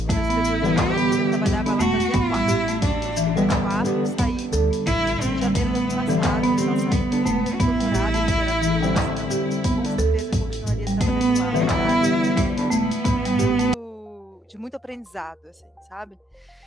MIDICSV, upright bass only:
0, 0, Header, 1, 2, 480
1, 0, Start_track
1, 0, Key_signature, 0, "minor"
1, 0, Tempo, 681818
1, 1510, Time_signature, 4, 2, 24, 8
1, 9673, End_track
2, 0, Start_track
2, 0, Title_t, "Upright bass"
2, 0, Program_c, 0, 32
2, 0, Note_on_c, 0, 33, 97
2, 746, Note_off_c, 0, 33, 0
2, 1266, Note_on_c, 0, 28, 80
2, 1371, Note_off_c, 0, 28, 0
2, 1506, Note_on_c, 0, 33, 97
2, 1695, Note_off_c, 0, 33, 0
2, 1745, Note_on_c, 0, 33, 100
2, 2665, Note_off_c, 0, 33, 0
2, 3190, Note_on_c, 0, 38, 94
2, 3294, Note_off_c, 0, 38, 0
2, 3429, Note_on_c, 0, 33, 103
2, 3616, Note_off_c, 0, 33, 0
2, 3671, Note_on_c, 0, 33, 89
2, 4588, Note_off_c, 0, 33, 0
2, 5110, Note_on_c, 0, 28, 85
2, 5213, Note_off_c, 0, 28, 0
2, 5347, Note_on_c, 0, 33, 94
2, 5535, Note_off_c, 0, 33, 0
2, 5593, Note_on_c, 0, 33, 96
2, 6509, Note_off_c, 0, 33, 0
2, 7027, Note_on_c, 0, 38, 98
2, 7132, Note_off_c, 0, 38, 0
2, 7268, Note_on_c, 0, 33, 94
2, 7456, Note_off_c, 0, 33, 0
2, 7509, Note_on_c, 0, 33, 93
2, 8427, Note_off_c, 0, 33, 0
2, 8950, Note_on_c, 0, 28, 76
2, 9054, Note_off_c, 0, 28, 0
2, 9188, Note_on_c, 0, 33, 98
2, 9376, Note_off_c, 0, 33, 0
2, 9430, Note_on_c, 0, 33, 96
2, 9673, Note_off_c, 0, 33, 0
2, 9673, End_track
0, 0, End_of_file